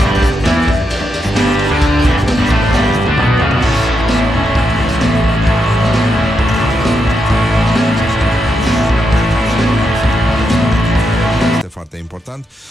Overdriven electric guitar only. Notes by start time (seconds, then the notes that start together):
Already playing: G2
0.00 G3
0.23 G2
0.44 E3 E4
0.69 muted overdriven electric guitar stroke
1.01 muted overdriven electric guitar stroke
1.25 G2
1.35 G2 G3
1.70 D3 D4
2.04 E2 E3
2.16 G2
2.38 G2 G3
2.49 A2 A3
2.72 G2 G3
3.06 D3 D4
3.18 B2 B3
3.41 C#3 C#4
3.52 B2 B3
3.63 A2 E3 A3
3.67 C#4 E4
3.86 C#4 E4
3.91 A3
4.10 E3 A3 C#4
4.14 E4
4.32 C#4 E4
4.37 A3
4.55 A2 E3 A3 C#4
4.59 E4
4.78 A3 C#4 E4
5.24 C#4 E4
5.28 A3
5.46 A2 E3 A3 C#4
5.50 E4
5.69 C#4 E4
5.74 A3
5.93 E3 A3 C#4
5.98 E4
6.15 C#4 E4
6.20 A3
6.37 A2 E3 A3 C#4
6.42 E4
6.61 C#4 E4
6.66 A3
7.06 C#4 E4
7.11 A3
7.29 A2 E3 A3 C#4
7.34 E4
7.51 C#4 E4
7.56 A3
7.75 E3 A3 C#4
7.80 E4
7.97 C#4 E4
8.01 A3
8.20 A2 E3 A3 C#4
8.25 E4
8.44 C#4 E4
8.49 A3
8.90 C#4 E4
8.94 A3
9.12 A2 E3 A3
9.16 C#4 E4
9.35 C#4 E4
9.40 A3
9.57 E3 A3 C#4
9.62 E4
9.81 C#4 E4
9.86 A3
10.03 A2 E3 A3 C#4
10.08 E4
10.26 C#4 E4
10.31 A3
10.71 C#4 E4
10.76 A3
10.94 A2 E3 A3 C#4
10.99 E4
11.16 C#4 E4
11.21 A3
11.38 E3 A3 C#4
11.43 E4